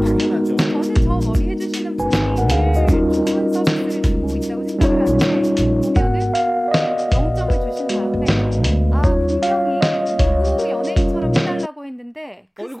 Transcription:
Already playing: G#1 G#3 B3 D#4 F#4 A#4
0.05 shaker
0.20 closed hi-hat, shaker
0.45 shaker
0.58 snare, shaker
0.83 shaker
0.95 A#1, kick, closed hi-hat, shaker
1.21 shaker
1.34 kick, shaker
1.60 shaker
1.74 closed hi-hat, shaker
1.98 F#1 B4 G#5, shaker
2.11 G#1, shaker
2.13 snare, shaker
2.36 A#4 F#5, shaker
2.49 D2 G#4 F5, closed hi-hat, shaker
2.74 F#4 D#5, shaker
2.87 D#2 G3 C#4 D#4, kick, shaker
2.91 F4 A#4
3.13 shaker
3.27 closed hi-hat, shaker
3.53 shaker
3.65 snare, shaker
3.67 shaker
3.90 shaker
4.04 C#2, kick, closed hi-hat, shaker
4.28 shaker
4.42 shaker
4.68 shaker
4.78 G3 C#4 D#4, kick, closed hi-hat, shaker
4.83 F4 C#5
5.06 B1, shaker
5.19 shaker
5.21 snare, shaker
5.44 shaker
5.57 A#1, closed hi-hat, shaker
5.82 shaker
5.96 G#1 B3 F#4 A#4 F#5, kick, shaker
6.20 shaker
6.34 F5, closed hi-hat, shaker
6.68 D5 D#5
6.74 snare, shaker
6.98 shaker
7.12 A#1, kick, closed hi-hat, shaker
7.37 shaker
7.48 B4, kick, shaker
7.76 shaker
7.89 G#3 B3 F#4, closed hi-hat, shaker
8.14 F#1
8.26 G#1, snare, shaker
8.52 shaker
8.64 D2, closed hi-hat, shaker
9.04 D#2 G3 C#4 F4 C#5, kick, shaker
9.28 shaker
9.42 F5, closed hi-hat, shaker
9.81 D#5, snare, shaker
10.06 shaker
10.19 C#2 C#5, kick, closed hi-hat, shaker
10.44 shaker
10.58 A#4, shaker
10.84 shaker
10.96 G3 C#4 F4, kick, closed hi-hat, shaker
11.22 B1
11.34 snare, shaker
11.59 shaker

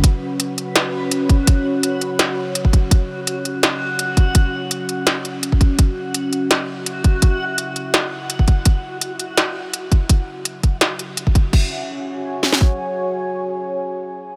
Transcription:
Already playing: C#4 F#4
0.04 F#4 C#5, kick, closed hi-hat
0.40 closed hi-hat
0.58 closed hi-hat
0.76 snare, closed hi-hat
1.11 closed hi-hat
1.29 kick, closed hi-hat
1.47 kick, closed hi-hat
1.83 closed hi-hat
2.01 closed hi-hat
2.19 snare, closed hi-hat
2.55 closed hi-hat
2.65 kick
2.73 kick, closed hi-hat
2.91 kick, closed hi-hat
3.27 closed hi-hat
3.45 closed hi-hat
3.63 snare, closed hi-hat
3.99 closed hi-hat
4.17 kick, closed hi-hat
4.35 kick, closed hi-hat
4.71 closed hi-hat
4.89 closed hi-hat
5.07 snare, closed hi-hat
5.25 closed hi-hat
5.43 closed hi-hat
5.52 kick
5.61 kick, closed hi-hat
5.79 E5, kick, closed hi-hat
6.14 closed hi-hat
6.33 closed hi-hat
6.51 snare, closed hi-hat
6.86 closed hi-hat
7.04 kick, closed hi-hat
7.22 kick, closed hi-hat
7.58 closed hi-hat
7.76 closed hi-hat
7.94 snare, closed hi-hat
8.30 closed hi-hat
8.39 kick
8.48 kick, closed hi-hat
8.65 kick, closed hi-hat
9.01 closed hi-hat
9.19 closed hi-hat
9.37 snare, closed hi-hat
9.74 closed hi-hat
9.92 kick, closed hi-hat
10.09 kick, closed hi-hat
10.45 closed hi-hat
10.63 kick, closed hi-hat
10.81 snare, closed hi-hat
10.99 closed hi-hat
11.17 closed hi-hat
11.27 kick
11.35 kick, closed hi-hat
11.53 F#4 C#5 G#5, kick, crash
12.43 snare
12.53 snare
12.61 kick

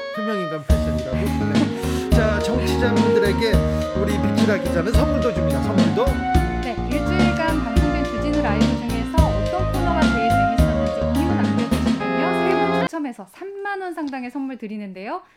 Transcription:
Already playing: C#5
0.14 D#5
0.69 D#2 D#4, kick, ride, shaker
0.98 ride, shaker
1.13 D#2
1.26 C#4, ride, shaker
1.41 G#2
1.55 A#4, snare, ride
1.69 F#4
1.82 D#2 C4, ride, shaker
1.97 G#4
2.11 D#2 D#4 A#4, kick, ride, shaker
2.39 F#4, ride, shaker
2.54 D#2
2.67 C#4 A#4, ride, shaker
2.83 G#2
2.96 snare, ride
3.25 D#2 C4 C5, snare, ride, shaker
3.39 C#5
3.53 D#2 D#4 D#5, kick, ride, shaker
3.81 C5, ride, shaker
3.95 D#2
4.09 C#4 C#5, ride, shaker
4.23 G#2
4.38 C5, snare, ride
4.65 D#2 C4 D#5, ride, shaker
4.81 C#5
4.94 D#2 D#4 D#5, kick, ride, shaker
5.22 C#5, ride
5.36 D#2
5.50 C#4 F5, ride, shaker
5.64 G#2
5.78 F#5, snare, ride
6.07 D#2 C4, kick, snare, ride, shaker
6.34 A#1 F4, kick, ride, shaker
6.63 ride, shaker
6.77 A#1
6.91 D4 F5, ride, shaker
7.06 D2
7.19 D5, snare, ride
7.48 A#1 C4 D#5, ride, shaker
7.61 F5
7.75 A#1 F4 D5, kick, ride, shaker
8.05 ride, shaker
8.18 A#1 C5
8.31 D4 A#4, ride
8.47 D2
8.61 snare, ride
8.89 A#1 C4, ride, shaker
9.17 G#1 D#4 C5, kick, ride, shaker
9.46 D#5, ride, shaker
9.59 G#1
9.74 C#4 F5, snare, ride, shaker
9.88 C2
10.02 snare, ride
10.29 G#1 C4 D#5, snare, ride, shaker
10.58 D#2 D#4 C#5, kick, ride, shaker
10.86 C5, ride
11.01 D#2 A#4
11.15 C#4 D#5, ride, shaker
11.30 G#2
11.43 snare
11.57 snare
11.71 D#2 C4, snare, shaker
11.86 snare
12.00 C3 F3 C4 F4 G#4 C5
12.57 C#4
12.82 F3 C5

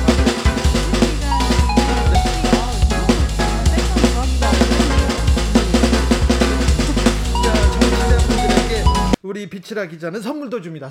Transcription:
0.08 C2, snare, open hi-hat
0.18 A3 C4 G4 B4, kick
0.26 snare, open hi-hat
0.37 snare
0.45 B1 A3 C4 G4 B4, kick, open hi-hat
0.56 snare
0.64 G#1, kick, open hi-hat
0.74 snare
0.83 open hi-hat
0.93 snare
1.02 snare, open hi-hat
1.21 A#1, open hi-hat
1.31 B5
1.40 G#3 B3 F#4 A#4, open hi-hat
1.50 snare
1.59 kick, open hi-hat
1.69 G#5
1.77 snare, open hi-hat
1.88 G#3 B3 F#4 A#4, snare
1.96 G#3 B3 F#4 A#4, open hi-hat
2.06 kick
2.15 F#1 F#5, kick, open hi-hat
2.25 snare
2.34 open hi-hat
2.44 snare
2.53 snare, open hi-hat
2.72 G#1, open hi-hat
2.82 kick
2.90 F#3 A3 E4 G#4, open hi-hat
3.09 snare, open hi-hat
3.20 kick
3.29 open hi-hat
3.39 F#3 A3 E4 G#4, snare
3.47 F#3 A3 E4 G#4, open hi-hat
3.66 A#1, kick, open hi-hat
3.77 snare
3.85 open hi-hat
3.96 snare
4.04 snare, open hi-hat
4.23 C2, open hi-hat
4.42 A#3 C#4 G#4 C5, open hi-hat
4.52 snare
4.60 A#1, snare, open hi-hat
4.71 snare, open hi-hat
4.79 snare, open hi-hat
4.90 A#3 C#4 G#4 C5, snare
4.97 A#3 C#4 G#4 C5, kick, open hi-hat
5.08 snare
5.17 A1, open hi-hat
5.27 kick, open hi-hat
5.36 snare
5.45 open hi-hat
5.55 snare, open hi-hat
5.74 B1, snare, open hi-hat
5.83 snare, open hi-hat
5.92 A3 C4 G4 B4, snare, open hi-hat
6.11 G1, snare, open hi-hat
6.22 kick
6.30 B1, snare, open hi-hat
6.40 A3 C4 G4 B4, snare, open hi-hat
6.49 A3 C4 G4 B4, open hi-hat
6.60 snare
6.68 G#1, kick, closed hi-hat, open hi-hat
6.79 snare, closed hi-hat
6.87 closed hi-hat, open hi-hat
6.97 G#3 B3 F#4 A#4, snare
7.06 snare, closed hi-hat, open hi-hat
7.25 A#1, closed hi-hat, open hi-hat
7.35 B5, closed hi-hat
7.43 G#3 B3 F#4 A#4, closed hi-hat, open hi-hat
7.54 snare
7.63 kick, closed hi-hat, open hi-hat
7.73 snare
7.81 snare, closed hi-hat, open hi-hat
7.92 G#3 B3 F#4 A#4, snare
8.00 G#3 B3 F#4 A#4, closed hi-hat, open hi-hat
8.10 kick
8.18 F#1, kick, closed hi-hat, open hi-hat
8.29 snare
8.38 F#5, closed hi-hat, open hi-hat
8.48 F#3 A3 E4 G#4 F#5, snare
8.57 snare, closed hi-hat, open hi-hat
8.76 G#1, closed hi-hat, open hi-hat
8.86 B5, kick
8.95 F#3 A3 E4 G#4 B5, closed hi-hat, open hi-hat
9.05 snare

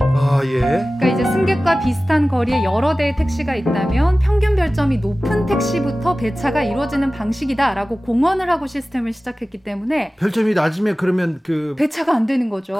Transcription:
0.00 C3 C5
0.60 A#2 F5
1.02 D#3 F#3 A#3 C4
1.21 G#2 F#5
1.42 F#2
1.63 D#2
1.67 G#5
1.84 F#2
2.49 F2 A5
3.18 D#2
3.66 D#3 F3 A3 C4
3.89 C2
4.67 A1
5.23 C#3 F3 G#3 C4
5.49 A#1 A#2 G#3 A#3 C#4 C#6
6.36 F4
6.44 A#4
6.52 C#5
6.61 F5
6.71 A#5
6.81 C#6
6.93 F6

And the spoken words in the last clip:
아, 예. 그러니까 이제 승객과 비슷한 거리에 여러 대의 택시가 있다면 평균 별점이 높은 택시부터 배차가 이루어지는 방식이다라고 공언을 하고 시스템을 시작했기 때문에 별점이 낮으면 그러면 그 배차가 안 되는 거죠.